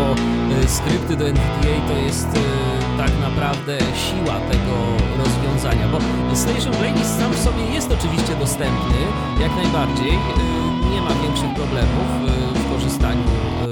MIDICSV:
0, 0, Header, 1, 8, 480
1, 0, Start_track
1, 0, Tempo, 727273
1, 1072, Time_signature, 4, 2, 24, 8
1, 9013, End_track
2, 0, Start_track
2, 0, Title_t, "Lead electric guitar"
2, 0, Program_c, 0, 29
2, 5721, Note_on_c, 0, 73, 83
2, 5873, Note_off_c, 0, 73, 0
2, 5882, Note_on_c, 0, 73, 75
2, 6189, Note_off_c, 0, 73, 0
2, 6204, Note_on_c, 0, 71, 79
2, 6510, Note_off_c, 0, 71, 0
2, 6524, Note_on_c, 0, 71, 71
2, 6672, Note_off_c, 0, 71, 0
2, 6680, Note_on_c, 0, 71, 90
2, 7612, Note_off_c, 0, 71, 0
2, 9013, End_track
3, 0, Start_track
3, 0, Title_t, "Tonewheel organ"
3, 0, Program_c, 1, 16
3, 0, Note_on_c, 1, 64, 64
3, 0, Note_on_c, 1, 68, 65
3, 0, Note_on_c, 1, 71, 66
3, 1049, Note_off_c, 1, 71, 0
3, 1051, Note_off_c, 1, 64, 0
3, 1052, Note_off_c, 1, 68, 0
3, 1063, Note_on_c, 1, 71, 74
3, 1064, Note_on_c, 1, 68, 63
3, 1066, Note_on_c, 1, 59, 68
3, 1066, Note_on_c, 1, 64, 72
3, 2969, Note_off_c, 1, 68, 0
3, 2969, Note_off_c, 1, 71, 0
3, 2970, Note_off_c, 1, 59, 0
3, 2970, Note_off_c, 1, 64, 0
3, 2991, Note_on_c, 1, 68, 72
3, 2992, Note_on_c, 1, 71, 65
3, 2996, Note_on_c, 1, 64, 63
3, 4894, Note_off_c, 1, 68, 0
3, 4896, Note_off_c, 1, 71, 0
3, 4897, Note_off_c, 1, 64, 0
3, 9013, End_track
4, 0, Start_track
4, 0, Title_t, "Distorted electric guitar"
4, 0, Program_c, 2, 30
4, 0, Note_on_c, 2, 46, 96
4, 406, Note_off_c, 2, 46, 0
4, 417, Note_on_c, 2, 40, 93
4, 587, Note_off_c, 2, 40, 0
4, 595, Note_on_c, 2, 40, 64
4, 836, Note_off_c, 2, 40, 0
4, 897, Note_on_c, 2, 45, 92
4, 1067, Note_off_c, 2, 45, 0
4, 1073, Note_on_c, 2, 40, 102
4, 1367, Note_off_c, 2, 40, 0
4, 1377, Note_on_c, 2, 40, 66
4, 1517, Note_off_c, 2, 40, 0
4, 1557, Note_on_c, 2, 47, 120
4, 2029, Note_off_c, 2, 47, 0
4, 2032, Note_on_c, 2, 45, 94
4, 2327, Note_off_c, 2, 45, 0
4, 2509, Note_on_c, 2, 40, 96
4, 2981, Note_off_c, 2, 40, 0
4, 2984, Note_on_c, 2, 43, 98
4, 3283, Note_off_c, 2, 43, 0
4, 3290, Note_on_c, 2, 47, 90
4, 3765, Note_off_c, 2, 47, 0
4, 3769, Note_on_c, 2, 46, 97
4, 3944, Note_off_c, 2, 46, 0
4, 3946, Note_on_c, 2, 47, 94
4, 4425, Note_off_c, 2, 47, 0
4, 4430, Note_on_c, 2, 45, 99
4, 4907, Note_off_c, 2, 45, 0
4, 4912, Note_on_c, 2, 40, 83
4, 4915, Note_on_c, 2, 47, 82
4, 5187, Note_off_c, 2, 40, 0
4, 5189, Note_off_c, 2, 47, 0
4, 5220, Note_on_c, 2, 40, 60
4, 5223, Note_on_c, 2, 47, 70
4, 5378, Note_off_c, 2, 40, 0
4, 5379, Note_off_c, 2, 47, 0
4, 5400, Note_on_c, 2, 40, 95
4, 5402, Note_on_c, 2, 49, 99
4, 5671, Note_off_c, 2, 40, 0
4, 5672, Note_off_c, 2, 49, 0
4, 5703, Note_on_c, 2, 40, 76
4, 5707, Note_on_c, 2, 47, 81
4, 5859, Note_off_c, 2, 40, 0
4, 5862, Note_off_c, 2, 47, 0
4, 5879, Note_on_c, 2, 40, 82
4, 5883, Note_on_c, 2, 47, 93
4, 6151, Note_off_c, 2, 40, 0
4, 6153, Note_off_c, 2, 47, 0
4, 6185, Note_on_c, 2, 40, 71
4, 6187, Note_on_c, 2, 47, 78
4, 6341, Note_off_c, 2, 40, 0
4, 6342, Note_off_c, 2, 47, 0
4, 6359, Note_on_c, 2, 40, 82
4, 6365, Note_on_c, 2, 49, 90
4, 6631, Note_off_c, 2, 40, 0
4, 6634, Note_off_c, 2, 49, 0
4, 6668, Note_on_c, 2, 40, 68
4, 6672, Note_on_c, 2, 47, 83
4, 6823, Note_off_c, 2, 40, 0
4, 6825, Note_off_c, 2, 47, 0
4, 6845, Note_on_c, 2, 40, 88
4, 6848, Note_on_c, 2, 47, 85
4, 7115, Note_off_c, 2, 40, 0
4, 7116, Note_off_c, 2, 47, 0
4, 7147, Note_on_c, 2, 40, 64
4, 7150, Note_on_c, 2, 47, 78
4, 7302, Note_off_c, 2, 40, 0
4, 7304, Note_off_c, 2, 47, 0
4, 7320, Note_on_c, 2, 40, 75
4, 7324, Note_on_c, 2, 49, 98
4, 7592, Note_off_c, 2, 40, 0
4, 7594, Note_off_c, 2, 49, 0
4, 7622, Note_on_c, 2, 40, 70
4, 7626, Note_on_c, 2, 47, 76
4, 7780, Note_off_c, 2, 40, 0
4, 7782, Note_off_c, 2, 47, 0
4, 7799, Note_on_c, 2, 40, 80
4, 7804, Note_on_c, 2, 47, 80
4, 8072, Note_off_c, 2, 40, 0
4, 8074, Note_off_c, 2, 47, 0
4, 8100, Note_on_c, 2, 40, 67
4, 8105, Note_on_c, 2, 47, 82
4, 8259, Note_off_c, 2, 40, 0
4, 8261, Note_off_c, 2, 47, 0
4, 8277, Note_on_c, 2, 40, 76
4, 8281, Note_on_c, 2, 49, 94
4, 8551, Note_off_c, 2, 40, 0
4, 8552, Note_off_c, 2, 49, 0
4, 8581, Note_on_c, 2, 40, 72
4, 8587, Note_on_c, 2, 47, 75
4, 8740, Note_off_c, 2, 40, 0
4, 8742, Note_off_c, 2, 47, 0
4, 8759, Note_on_c, 2, 40, 81
4, 8766, Note_on_c, 2, 47, 102
4, 9013, Note_off_c, 2, 40, 0
4, 9013, Note_off_c, 2, 47, 0
4, 9013, End_track
5, 0, Start_track
5, 0, Title_t, "Picked electric bass"
5, 0, Program_c, 3, 34
5, 0, Note_on_c, 3, 34, 94
5, 389, Note_off_c, 3, 34, 0
5, 413, Note_on_c, 3, 28, 93
5, 578, Note_off_c, 3, 28, 0
5, 590, Note_on_c, 3, 28, 76
5, 874, Note_off_c, 3, 28, 0
5, 893, Note_on_c, 3, 33, 100
5, 1058, Note_off_c, 3, 33, 0
5, 1069, Note_on_c, 3, 28, 90
5, 1353, Note_off_c, 3, 28, 0
5, 1376, Note_on_c, 3, 28, 78
5, 1540, Note_off_c, 3, 28, 0
5, 1551, Note_on_c, 3, 35, 83
5, 2005, Note_off_c, 3, 35, 0
5, 2029, Note_on_c, 3, 33, 86
5, 2313, Note_off_c, 3, 33, 0
5, 2512, Note_on_c, 3, 28, 92
5, 2966, Note_off_c, 3, 28, 0
5, 2989, Note_on_c, 3, 31, 83
5, 3273, Note_off_c, 3, 31, 0
5, 3292, Note_on_c, 3, 35, 93
5, 3748, Note_off_c, 3, 35, 0
5, 3773, Note_on_c, 3, 34, 94
5, 3938, Note_off_c, 3, 34, 0
5, 3954, Note_on_c, 3, 35, 92
5, 4407, Note_off_c, 3, 35, 0
5, 4428, Note_on_c, 3, 33, 83
5, 4885, Note_off_c, 3, 33, 0
5, 4913, Note_on_c, 3, 28, 92
5, 5134, Note_off_c, 3, 28, 0
5, 5218, Note_on_c, 3, 28, 88
5, 5346, Note_off_c, 3, 28, 0
5, 5396, Note_on_c, 3, 35, 75
5, 5616, Note_off_c, 3, 35, 0
5, 5697, Note_on_c, 3, 35, 89
5, 5825, Note_off_c, 3, 35, 0
5, 5874, Note_on_c, 3, 38, 83
5, 6095, Note_off_c, 3, 38, 0
5, 6180, Note_on_c, 3, 38, 85
5, 6307, Note_off_c, 3, 38, 0
5, 6361, Note_on_c, 3, 37, 78
5, 6580, Note_off_c, 3, 37, 0
5, 6663, Note_on_c, 3, 37, 88
5, 6790, Note_off_c, 3, 37, 0
5, 6839, Note_on_c, 3, 28, 95
5, 7058, Note_off_c, 3, 28, 0
5, 7144, Note_on_c, 3, 28, 80
5, 7270, Note_off_c, 3, 28, 0
5, 7323, Note_on_c, 3, 35, 76
5, 7541, Note_off_c, 3, 35, 0
5, 7628, Note_on_c, 3, 35, 81
5, 7753, Note_off_c, 3, 35, 0
5, 7802, Note_on_c, 3, 38, 90
5, 8020, Note_off_c, 3, 38, 0
5, 8105, Note_on_c, 3, 38, 87
5, 8231, Note_off_c, 3, 38, 0
5, 8281, Note_on_c, 3, 37, 77
5, 8500, Note_off_c, 3, 37, 0
5, 8581, Note_on_c, 3, 37, 93
5, 8709, Note_off_c, 3, 37, 0
5, 8758, Note_on_c, 3, 28, 88
5, 8978, Note_off_c, 3, 28, 0
5, 9013, End_track
6, 0, Start_track
6, 0, Title_t, "Muted distorted electric guitar strokes"
6, 2334, Note_on_c, 9, 29, 51
6, 2400, Note_off_c, 9, 29, 0
6, 9013, End_track
7, 0, Start_track
7, 0, Title_t, "Muted picked electric bass strokes"
7, 2337, Note_on_c, 9, 29, 39
7, 2403, Note_off_c, 9, 29, 0
7, 9013, End_track
8, 0, Start_track
8, 0, Title_t, "Drums"
8, 112, Note_on_c, 9, 51, 93
8, 178, Note_off_c, 9, 51, 0
8, 410, Note_on_c, 9, 51, 66
8, 411, Note_on_c, 9, 36, 100
8, 476, Note_off_c, 9, 51, 0
8, 477, Note_off_c, 9, 36, 0
8, 588, Note_on_c, 9, 51, 79
8, 594, Note_on_c, 9, 38, 98
8, 654, Note_off_c, 9, 51, 0
8, 660, Note_off_c, 9, 38, 0
8, 893, Note_on_c, 9, 36, 92
8, 897, Note_on_c, 9, 51, 55
8, 959, Note_off_c, 9, 36, 0
8, 963, Note_off_c, 9, 51, 0
8, 1069, Note_on_c, 9, 36, 90
8, 1072, Note_on_c, 9, 51, 74
8, 1135, Note_off_c, 9, 36, 0
8, 1138, Note_off_c, 9, 51, 0
8, 1375, Note_on_c, 9, 51, 55
8, 1441, Note_off_c, 9, 51, 0
8, 1551, Note_on_c, 9, 51, 90
8, 1557, Note_on_c, 9, 38, 100
8, 1617, Note_off_c, 9, 51, 0
8, 1623, Note_off_c, 9, 38, 0
8, 1853, Note_on_c, 9, 51, 64
8, 1919, Note_off_c, 9, 51, 0
8, 2027, Note_on_c, 9, 36, 98
8, 2027, Note_on_c, 9, 51, 90
8, 2093, Note_off_c, 9, 36, 0
8, 2093, Note_off_c, 9, 51, 0
8, 2331, Note_on_c, 9, 51, 64
8, 2397, Note_off_c, 9, 51, 0
8, 2505, Note_on_c, 9, 51, 81
8, 2511, Note_on_c, 9, 38, 93
8, 2571, Note_off_c, 9, 51, 0
8, 2577, Note_off_c, 9, 38, 0
8, 2812, Note_on_c, 9, 51, 61
8, 2878, Note_off_c, 9, 51, 0
8, 2987, Note_on_c, 9, 36, 91
8, 2987, Note_on_c, 9, 51, 86
8, 3053, Note_off_c, 9, 36, 0
8, 3053, Note_off_c, 9, 51, 0
8, 3290, Note_on_c, 9, 51, 57
8, 3292, Note_on_c, 9, 36, 102
8, 3356, Note_off_c, 9, 51, 0
8, 3358, Note_off_c, 9, 36, 0
8, 3464, Note_on_c, 9, 51, 94
8, 3470, Note_on_c, 9, 38, 97
8, 3530, Note_off_c, 9, 51, 0
8, 3536, Note_off_c, 9, 38, 0
8, 3620, Note_on_c, 9, 38, 31
8, 3686, Note_off_c, 9, 38, 0
8, 3770, Note_on_c, 9, 51, 64
8, 3772, Note_on_c, 9, 36, 96
8, 3836, Note_off_c, 9, 51, 0
8, 3838, Note_off_c, 9, 36, 0
8, 3953, Note_on_c, 9, 38, 61
8, 4019, Note_off_c, 9, 38, 0
8, 4266, Note_on_c, 9, 38, 66
8, 4332, Note_off_c, 9, 38, 0
8, 4436, Note_on_c, 9, 38, 73
8, 4502, Note_off_c, 9, 38, 0
8, 4590, Note_on_c, 9, 38, 72
8, 4656, Note_off_c, 9, 38, 0
8, 4742, Note_on_c, 9, 38, 76
8, 4808, Note_off_c, 9, 38, 0
8, 4828, Note_on_c, 9, 38, 90
8, 4894, Note_off_c, 9, 38, 0
8, 4908, Note_on_c, 9, 46, 66
8, 4911, Note_on_c, 9, 36, 110
8, 4974, Note_off_c, 9, 46, 0
8, 4977, Note_off_c, 9, 36, 0
8, 5215, Note_on_c, 9, 36, 71
8, 5216, Note_on_c, 9, 46, 47
8, 5281, Note_off_c, 9, 36, 0
8, 5282, Note_off_c, 9, 46, 0
8, 5393, Note_on_c, 9, 46, 61
8, 5398, Note_on_c, 9, 38, 96
8, 5459, Note_off_c, 9, 46, 0
8, 5464, Note_off_c, 9, 38, 0
8, 5696, Note_on_c, 9, 46, 46
8, 5762, Note_off_c, 9, 46, 0
8, 5874, Note_on_c, 9, 36, 114
8, 5875, Note_on_c, 9, 46, 74
8, 5940, Note_off_c, 9, 36, 0
8, 5941, Note_off_c, 9, 46, 0
8, 6179, Note_on_c, 9, 36, 76
8, 6180, Note_on_c, 9, 46, 54
8, 6245, Note_off_c, 9, 36, 0
8, 6246, Note_off_c, 9, 46, 0
8, 6356, Note_on_c, 9, 46, 73
8, 6362, Note_on_c, 9, 38, 105
8, 6422, Note_off_c, 9, 46, 0
8, 6428, Note_off_c, 9, 38, 0
8, 6520, Note_on_c, 9, 38, 29
8, 6586, Note_off_c, 9, 38, 0
8, 6661, Note_on_c, 9, 36, 76
8, 6664, Note_on_c, 9, 46, 50
8, 6727, Note_off_c, 9, 36, 0
8, 6730, Note_off_c, 9, 46, 0
8, 6837, Note_on_c, 9, 36, 112
8, 6837, Note_on_c, 9, 46, 78
8, 6903, Note_off_c, 9, 36, 0
8, 6903, Note_off_c, 9, 46, 0
8, 7141, Note_on_c, 9, 36, 69
8, 7141, Note_on_c, 9, 46, 45
8, 7207, Note_off_c, 9, 36, 0
8, 7207, Note_off_c, 9, 46, 0
8, 7317, Note_on_c, 9, 46, 73
8, 7323, Note_on_c, 9, 38, 105
8, 7383, Note_off_c, 9, 46, 0
8, 7389, Note_off_c, 9, 38, 0
8, 7626, Note_on_c, 9, 46, 51
8, 7692, Note_off_c, 9, 46, 0
8, 7799, Note_on_c, 9, 36, 106
8, 7801, Note_on_c, 9, 46, 76
8, 7865, Note_off_c, 9, 36, 0
8, 7867, Note_off_c, 9, 46, 0
8, 8103, Note_on_c, 9, 36, 86
8, 8105, Note_on_c, 9, 46, 58
8, 8169, Note_off_c, 9, 36, 0
8, 8171, Note_off_c, 9, 46, 0
8, 8278, Note_on_c, 9, 46, 77
8, 8284, Note_on_c, 9, 38, 103
8, 8344, Note_off_c, 9, 46, 0
8, 8350, Note_off_c, 9, 38, 0
8, 8580, Note_on_c, 9, 46, 50
8, 8582, Note_on_c, 9, 36, 78
8, 8646, Note_off_c, 9, 46, 0
8, 8648, Note_off_c, 9, 36, 0
8, 8753, Note_on_c, 9, 46, 67
8, 8758, Note_on_c, 9, 36, 100
8, 8819, Note_off_c, 9, 46, 0
8, 8824, Note_off_c, 9, 36, 0
8, 9013, End_track
0, 0, End_of_file